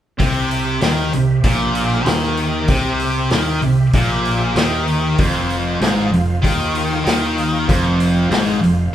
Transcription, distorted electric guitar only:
0.19 0.81 C3 loud
0.82 1.12 D#3 loud
1.14 1.39 C3 medium
1.44 2.07 A#2 loud
2.07 2.68 D#3 loud
2.69 3.31 C3 loud
3.31 3.62 D#3 loud
3.63 3.88 C3 medium
3.95 4.56 A#2 loud
4.56 5.18 D#3 loud
5.19 5.80 F2 loud
5.81 6.12 G#2 loud
6.12 6.37 F2 medium
6.43 7.04 D#3 medium
7.05 7.67 D#3 loud
7.68 8.30 F2 loud
8.30 8.61 G#2 loud
8.62 8.87 F2 medium

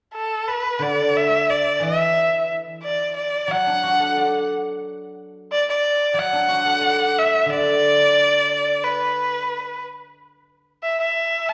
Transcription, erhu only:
0.15 0.50 A4 medium
0.48 0.84 B4 medium
0.83 1.18 D5 medium
1.17 1.52 E5 medium
1.50 1.85 D5 medium
1.83 2.50 E5 medium
2.83 3.14 D5 medium
3.17 3.52 D5 medium
3.51 4.51 F#5 medium
5.52 5.67 D5 medium
5.70 6.20 D5 medium
6.19 7.20 F#5 medium
7.19 7.51 E5 medium
7.50 8.86 D5 loud
8.84 9.83 B4 medium
10.83 10.99 E5 medium
11.00 11.51 E5 medium
11.49 11.53 A5 medium

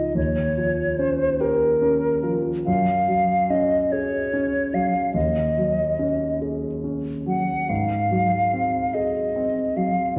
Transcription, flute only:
0.00 0.16 D#5 soft
0.17 1.00 C#5 soft
0.99 1.42 C5 soft
1.41 2.43 A#4 soft
2.66 3.52 F5 medium
3.50 3.93 D#5 soft
3.92 4.76 C#5 soft
4.74 5.14 F5 soft
5.14 6.39 D#5 soft
7.28 7.71 F#5 soft
7.69 8.95 F5 soft
8.94 9.78 D#5 soft
9.77 10.17 F5 soft

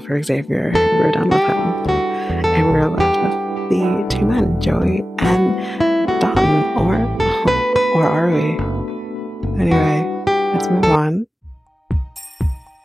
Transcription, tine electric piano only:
0.00 0.69 A3 medium
0.00 0.70 B3 medium
0.00 0.71 D4 medium
0.00 0.71 F#4 medium
0.00 0.72 B4 medium
0.71 1.53 G3 medium
0.71 1.54 D4 medium
0.71 1.55 E4 medium
0.75 1.55 F#4 medium
0.75 1.56 B4 medium
1.54 2.93 G3 medium
1.54 2.94 D4 medium
1.54 2.95 E4 medium
1.59 2.96 F#4 medium
1.59 2.96 A4 medium
2.95 3.77 G3 medium
2.95 3.78 D4 medium
2.95 3.79 E4 medium
2.99 3.81 B4 medium
2.99 3.80 F#5 medium
3.79 5.18 G3 medium
3.79 5.19 D4 medium
3.79 5.19 E4 medium
3.84 5.21 A4 medium
3.84 5.20 F#5 medium
5.19 6.02 A3 medium
5.19 6.03 C4 medium
5.19 6.04 E4 medium
5.25 6.04 G3 medium
5.25 6.05 B4 medium
6.04 7.42 A3 medium
6.04 7.43 C4 medium
6.04 7.44 E4 medium
6.09 7.45 G4 medium
6.09 7.45 A4 medium
7.43 8.26 A3 medium
7.43 8.27 B3 medium
7.43 8.28 D4 medium
7.48 8.28 F#4 medium
7.48 8.29 B4 medium
8.27 9.66 A3 medium
8.27 9.67 B3 medium
8.27 9.68 D4 medium
8.32 9.69 F#4 medium
8.32 9.69 A4 medium
9.68 10.50 G3 medium
9.68 10.51 D4 medium
9.68 10.52 E4 medium
9.72 10.53 F#4 medium
9.72 10.53 B4 medium
10.52 10.96 G3 medium
10.52 10.96 D4 medium
10.52 10.96 E4 medium
10.56 10.96 A4 medium
10.56 10.96 F#5 medium

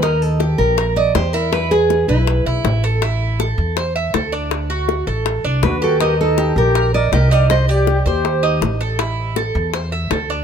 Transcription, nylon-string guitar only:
0.03 0.22 A#4 medium
0.22 0.58 A4 medium
0.58 0.96 A#4 medium
0.96 1.15 D5 medium
1.15 1.33 C5 medium
1.33 1.52 A#4 medium
1.52 1.72 B4 loud
1.71 2.09 G#4 medium
2.09 2.80 E4 medium
5.63 5.81 B4 medium
5.84 6.01 A4 medium
6.01 6.20 A#4 medium
6.21 6.55 A4 medium
6.58 6.92 A#4 medium
6.95 7.13 D5 medium
7.14 7.32 D#5 medium
7.32 7.50 F5 medium
7.51 7.70 D#5 loud
7.70 8.07 D5 medium
8.07 8.77 C5 medium

